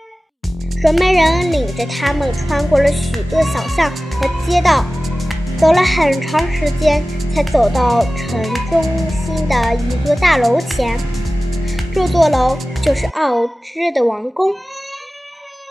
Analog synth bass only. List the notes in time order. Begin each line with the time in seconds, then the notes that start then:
0.44 F1
1.14 F1
1.25 C2
2.06 D#1
2.60 F1
3.30 F1
3.41 C2
4.11 C2
4.77 F1
5.47 F1
5.58 C2
6.39 F1
6.93 F1
7.63 F1
7.74 C2
8.28 F2
8.82 C2
9.09 F1
9.79 F1
9.90 C2
10.71 D#1
11.25 F1
11.95 F1
12.06 C2
12.75 C2